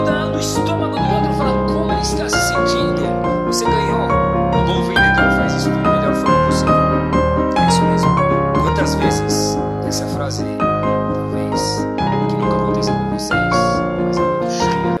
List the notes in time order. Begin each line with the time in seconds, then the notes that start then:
Already playing: G#1 G#2 G#3 C4 D#4 C5 D#5 C6 D#6
0.09 G#1 G#2
0.32 G#3 C4 D#4
0.55 G#1 G#2 A#4 A#5
0.78 G#3 C4 D#4
0.97 C1 C2 G#5
1.05 G5
1.09 G#4 G#5
1.21 G#3 D#4
1.41 C1 C2 C5 C6
1.69 G#3 D#4
1.89 C1 C2 G#4 G#5
2.12 G#3 D#4
2.33 A#0 A#1 F5 F6
2.55 F3 A#3 F4 C#5 C#6
2.80 A#0 A#1
3.03 F3 A#3 F4
3.24 A#0 A#1 C5 C6
3.46 F3 A#3 F4
3.65 C#1 C#2 A#4 A#5
3.88 F3 A#3 F4
4.10 C#1 C#2 C#5 C#6
4.33 F3 A#3 F4
4.53 C#1 C#2 A#4 A#5
4.76 F3 A#3 F4
4.96 C1 C2 G5 G6
5.18 G3 C4 D#4 F5 F6
5.40 C1 C2
5.64 G3 C4 D#4
5.85 C1 C2 D#5 D#6
6.06 G3 C4 D#4
6.26 D#1 D#2 C5 C6
6.48 G3 C4 D#4
6.67 D#1 D#2 D#5 D#6
6.91 G3 C4 D#4
7.13 D#1 D#2 C5 C6
7.36 G3 C4 D#4
7.56 F1 F2 G#5
7.68 A#4 A#5
7.81 G#3 C4 D#4
8.03 C#1 C#2 C6
8.17 C#5 C#6
8.30 G#3 C#4 F4
8.55 D#1 D#2 C6
8.67 A#4 A#5
8.80 G3 C#4 D#4
9.02 G#1 G#2 G#4 G#5
9.28 G#3 C4 D#4
9.56 G#1 G#2
9.85 G#3 C4 D#4
10.12 G#1 G#2
10.38 G#3 C4 D#4
10.60 G#1 G#2 D#5 D#6
10.83 G#3 C4 D#4 C5 C6
11.09 G#1 G#2
11.32 G#3 C4 D#4
11.52 G#1 G#2 A#4 A#5
11.77 G#3 C4 D#4
11.98 C1 C2 G#5
12.07 A#5
12.12 G#4 G#5
12.21 G#3 D#4
12.43 C1 C2 C5 C6
12.68 G#3 D#4
12.87 C1 C2 G#4 G#5
13.11 G#3 D#4
13.31 A#0 A#1 F5 F6
13.52 F3 A#3 F4 C#5 C#6
13.75 A#0 A#1
13.98 F3 A#3 F4
14.17 A#0 A#1 C5 C6
14.40 F3 A#3 F4
14.60 C#1 C#2 A#4 A#5
14.83 F3 A#3 F4